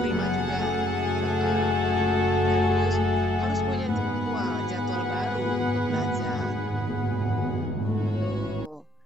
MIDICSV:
0, 0, Header, 1, 11, 480
1, 0, Start_track
1, 0, Tempo, 927357
1, 61, Time_signature, 4, 2, 24, 8
1, 1502, Tempo, 993377
1, 3422, Tempo, 950872
1, 4320, End_track
2, 0, Start_track
2, 0, Title_t, "Flute section"
2, 0, Program_c, 0, 73
2, 62, Note_on_c, 0, 80, 77
2, 1956, Note_off_c, 0, 80, 0
2, 1973, Note_on_c, 0, 78, 62
2, 3724, Note_off_c, 0, 78, 0
2, 4320, End_track
3, 0, Start_track
3, 0, Title_t, "Violin section"
3, 0, Program_c, 1, 48
3, 0, Note_on_c, 1, 78, 82
3, 1972, Note_off_c, 1, 78, 0
3, 1977, Note_on_c, 1, 78, 66
3, 3789, Note_off_c, 1, 78, 0
3, 3917, Note_on_c, 1, 73, 61
3, 4320, Note_off_c, 1, 73, 0
3, 4320, End_track
4, 0, Start_track
4, 0, Title_t, "Oboe"
4, 0, Program_c, 2, 68
4, 55, Note_on_c, 2, 69, 73
4, 1953, Note_off_c, 2, 69, 0
4, 1979, Note_on_c, 2, 71, 61
4, 3727, Note_off_c, 2, 71, 0
4, 4320, End_track
5, 0, Start_track
5, 0, Title_t, "Violin section"
5, 0, Program_c, 3, 48
5, 0, Note_on_c, 3, 71, 79
5, 67, Note_off_c, 3, 71, 0
5, 72, Note_on_c, 3, 68, 79
5, 1960, Note_off_c, 3, 68, 0
5, 1977, Note_on_c, 3, 68, 63
5, 3789, Note_off_c, 3, 68, 0
5, 3906, Note_on_c, 3, 66, 56
5, 4320, Note_off_c, 3, 66, 0
5, 4320, End_track
6, 0, Start_track
6, 0, Title_t, "Felt piano"
6, 0, Program_c, 4, 0
6, 0, Control_c, 4, 64, 127
6, 0, Note_on_c, 4, 39, 72
6, 0, Note_on_c, 4, 59, 57
6, 0, Note_on_c, 4, 66, 54
6, 0, Note_on_c, 4, 71, 58
6, 59, Note_on_c, 4, 42, 70
6, 70, Control_c, 4, 64, 0
6, 72, Note_off_c, 4, 59, 0
6, 73, Note_off_c, 4, 66, 0
6, 75, Note_off_c, 4, 39, 0
6, 75, Note_off_c, 4, 71, 0
6, 163, Control_c, 4, 64, 127
6, 287, Note_off_c, 4, 42, 0
6, 296, Note_on_c, 4, 57, 54
6, 299, Note_on_c, 4, 66, 53
6, 512, Note_off_c, 4, 57, 0
6, 513, Note_off_c, 4, 66, 0
6, 534, Note_on_c, 4, 57, 48
6, 535, Note_on_c, 4, 66, 49
6, 751, Note_off_c, 4, 57, 0
6, 752, Note_off_c, 4, 66, 0
6, 767, Note_on_c, 4, 57, 53
6, 772, Note_on_c, 4, 66, 50
6, 990, Note_off_c, 4, 57, 0
6, 993, Note_off_c, 4, 66, 0
6, 1012, Note_on_c, 4, 37, 56
6, 1249, Note_off_c, 4, 37, 0
6, 1257, Note_on_c, 4, 57, 47
6, 1263, Note_on_c, 4, 66, 47
6, 1481, Note_off_c, 4, 57, 0
6, 1484, Note_off_c, 4, 66, 0
6, 1500, Note_on_c, 4, 57, 49
6, 1504, Note_on_c, 4, 66, 46
6, 1714, Note_off_c, 4, 57, 0
6, 1716, Note_off_c, 4, 66, 0
6, 1737, Note_on_c, 4, 57, 44
6, 1956, Note_off_c, 4, 57, 0
6, 1977, Note_on_c, 4, 44, 58
6, 1983, Control_c, 4, 64, 0
6, 2079, Control_c, 4, 64, 127
6, 2214, Note_off_c, 4, 44, 0
6, 2221, Note_on_c, 4, 59, 46
6, 2224, Note_on_c, 4, 66, 43
6, 2225, Note_on_c, 4, 68, 51
6, 2446, Note_off_c, 4, 59, 0
6, 2448, Note_off_c, 4, 66, 0
6, 2448, Note_off_c, 4, 68, 0
6, 2465, Note_on_c, 4, 59, 40
6, 2465, Note_on_c, 4, 66, 40
6, 2468, Note_on_c, 4, 68, 44
6, 2688, Note_off_c, 4, 59, 0
6, 2688, Note_off_c, 4, 66, 0
6, 2690, Note_off_c, 4, 68, 0
6, 2715, Note_on_c, 4, 59, 41
6, 2717, Note_on_c, 4, 66, 43
6, 2717, Note_on_c, 4, 68, 48
6, 2931, Note_off_c, 4, 59, 0
6, 2932, Note_off_c, 4, 66, 0
6, 2932, Note_off_c, 4, 68, 0
6, 2952, Note_on_c, 4, 39, 49
6, 3180, Note_off_c, 4, 39, 0
6, 3190, Note_on_c, 4, 59, 43
6, 3193, Note_on_c, 4, 66, 43
6, 3193, Note_on_c, 4, 68, 46
6, 3405, Note_off_c, 4, 59, 0
6, 3407, Note_off_c, 4, 66, 0
6, 3407, Note_off_c, 4, 68, 0
6, 3425, Note_on_c, 4, 59, 43
6, 3429, Note_on_c, 4, 66, 41
6, 3430, Note_on_c, 4, 68, 48
6, 3651, Note_off_c, 4, 59, 0
6, 3653, Note_off_c, 4, 66, 0
6, 3654, Note_off_c, 4, 68, 0
6, 3673, Note_on_c, 4, 59, 42
6, 3674, Note_on_c, 4, 66, 42
6, 3676, Note_on_c, 4, 68, 45
6, 3893, Note_off_c, 4, 59, 0
6, 3893, Note_off_c, 4, 66, 0
6, 3894, Note_off_c, 4, 68, 0
6, 3914, Note_on_c, 4, 45, 55
6, 3919, Control_c, 4, 64, 0
6, 4002, Control_c, 4, 64, 127
6, 4320, Note_off_c, 4, 45, 0
6, 4320, End_track
7, 0, Start_track
7, 0, Title_t, "French horn section"
7, 0, Program_c, 5, 60
7, 60, Note_on_c, 5, 66, 87
7, 62, Note_on_c, 5, 57, 92
7, 1886, Note_off_c, 5, 57, 0
7, 1886, Note_off_c, 5, 66, 0
7, 1969, Note_on_c, 5, 59, 76
7, 1969, Note_on_c, 5, 66, 71
7, 3722, Note_off_c, 5, 59, 0
7, 3722, Note_off_c, 5, 66, 0
7, 4320, End_track
8, 0, Start_track
8, 0, Title_t, "Viola section"
8, 0, Program_c, 6, 48
8, 65, Note_on_c, 6, 57, 72
8, 1957, Note_off_c, 6, 57, 0
8, 1975, Note_on_c, 6, 59, 59
8, 3788, Note_off_c, 6, 59, 0
8, 3913, Note_on_c, 6, 57, 54
8, 4130, Note_off_c, 6, 57, 0
8, 4147, Note_on_c, 6, 61, 52
8, 4320, Note_off_c, 6, 61, 0
8, 4320, End_track
9, 0, Start_track
9, 0, Title_t, "Cello section"
9, 0, Program_c, 7, 48
9, 62, Note_on_c, 7, 42, 80
9, 1956, Note_off_c, 7, 42, 0
9, 1975, Note_on_c, 7, 44, 64
9, 3788, Note_off_c, 7, 44, 0
9, 3908, Note_on_c, 7, 45, 65
9, 4320, Note_off_c, 7, 45, 0
9, 4320, End_track
10, 0, Start_track
10, 0, Title_t, "Timpani"
10, 0, Program_c, 8, 47
10, 1981, Note_on_c, 8, 44, 37
10, 2012, Note_off_c, 8, 44, 0
10, 2018, Note_on_c, 8, 44, 36
10, 2053, Note_off_c, 8, 44, 0
10, 2059, Note_on_c, 8, 44, 37
10, 2092, Note_off_c, 8, 44, 0
10, 2098, Note_on_c, 8, 44, 38
10, 2133, Note_off_c, 8, 44, 0
10, 2141, Note_on_c, 8, 44, 37
10, 2167, Note_off_c, 8, 44, 0
10, 2173, Note_on_c, 8, 44, 37
10, 2210, Note_off_c, 8, 44, 0
10, 2218, Note_on_c, 8, 44, 36
10, 2247, Note_off_c, 8, 44, 0
10, 2293, Note_on_c, 8, 44, 42
10, 2323, Note_off_c, 8, 44, 0
10, 2328, Note_on_c, 8, 44, 40
10, 2363, Note_off_c, 8, 44, 0
10, 2369, Note_on_c, 8, 44, 38
10, 2404, Note_off_c, 8, 44, 0
10, 2410, Note_on_c, 8, 44, 43
10, 2448, Note_off_c, 8, 44, 0
10, 2454, Note_on_c, 8, 44, 42
10, 2490, Note_off_c, 8, 44, 0
10, 2497, Note_on_c, 8, 44, 44
10, 2526, Note_off_c, 8, 44, 0
10, 2532, Note_on_c, 8, 44, 46
10, 2567, Note_off_c, 8, 44, 0
10, 2572, Note_on_c, 8, 44, 44
10, 2609, Note_off_c, 8, 44, 0
10, 2614, Note_on_c, 8, 44, 47
10, 2647, Note_off_c, 8, 44, 0
10, 2653, Note_on_c, 8, 44, 46
10, 2683, Note_off_c, 8, 44, 0
10, 2689, Note_on_c, 8, 44, 50
10, 2725, Note_off_c, 8, 44, 0
10, 2731, Note_on_c, 8, 44, 53
10, 2766, Note_off_c, 8, 44, 0
10, 2775, Note_on_c, 8, 44, 53
10, 2804, Note_off_c, 8, 44, 0
10, 2810, Note_on_c, 8, 44, 58
10, 2841, Note_off_c, 8, 44, 0
10, 2847, Note_on_c, 8, 44, 59
10, 2880, Note_off_c, 8, 44, 0
10, 2885, Note_on_c, 8, 44, 59
10, 2921, Note_off_c, 8, 44, 0
10, 2928, Note_on_c, 8, 44, 59
10, 2957, Note_off_c, 8, 44, 0
10, 2963, Note_on_c, 8, 44, 61
10, 2996, Note_off_c, 8, 44, 0
10, 3002, Note_on_c, 8, 44, 60
10, 3037, Note_off_c, 8, 44, 0
10, 3044, Note_on_c, 8, 44, 61
10, 3075, Note_off_c, 8, 44, 0
10, 3080, Note_on_c, 8, 44, 61
10, 3115, Note_off_c, 8, 44, 0
10, 3120, Note_on_c, 8, 44, 63
10, 3153, Note_off_c, 8, 44, 0
10, 3159, Note_on_c, 8, 44, 63
10, 3193, Note_off_c, 8, 44, 0
10, 3198, Note_on_c, 8, 44, 66
10, 3227, Note_off_c, 8, 44, 0
10, 3233, Note_on_c, 8, 44, 69
10, 3266, Note_off_c, 8, 44, 0
10, 3272, Note_on_c, 8, 44, 65
10, 3303, Note_off_c, 8, 44, 0
10, 3309, Note_on_c, 8, 44, 73
10, 3345, Note_off_c, 8, 44, 0
10, 3350, Note_on_c, 8, 44, 74
10, 3379, Note_off_c, 8, 44, 0
10, 3385, Note_on_c, 8, 44, 76
10, 3415, Note_off_c, 8, 44, 0
10, 3421, Note_on_c, 8, 44, 77
10, 3460, Note_off_c, 8, 44, 0
10, 3469, Note_on_c, 8, 44, 78
10, 3500, Note_off_c, 8, 44, 0
10, 3506, Note_on_c, 8, 44, 77
10, 3537, Note_off_c, 8, 44, 0
10, 3543, Note_on_c, 8, 44, 86
10, 3580, Note_off_c, 8, 44, 0
10, 3587, Note_on_c, 8, 44, 85
10, 3622, Note_off_c, 8, 44, 0
10, 3628, Note_on_c, 8, 44, 85
10, 3660, Note_off_c, 8, 44, 0
10, 3666, Note_on_c, 8, 44, 87
10, 3698, Note_off_c, 8, 44, 0
10, 3704, Note_on_c, 8, 44, 84
10, 3738, Note_off_c, 8, 44, 0
10, 3744, Note_on_c, 8, 44, 84
10, 3782, Note_off_c, 8, 44, 0
10, 3788, Note_on_c, 8, 44, 85
10, 3817, Note_off_c, 8, 44, 0
10, 3823, Note_on_c, 8, 44, 96
10, 3854, Note_off_c, 8, 44, 0
10, 3860, Note_on_c, 8, 44, 94
10, 3897, Note_off_c, 8, 44, 0
10, 4320, End_track
11, 0, Start_track
11, 0, Title_t, "Double bass section"
11, 0, Program_c, 10, 48
11, 60, Note_on_c, 10, 30, 76
11, 1955, Note_off_c, 10, 30, 0
11, 1982, Note_on_c, 10, 32, 62
11, 3792, Note_off_c, 10, 32, 0
11, 3910, Note_on_c, 10, 33, 59
11, 4320, Note_off_c, 10, 33, 0
11, 4320, End_track
0, 0, End_of_file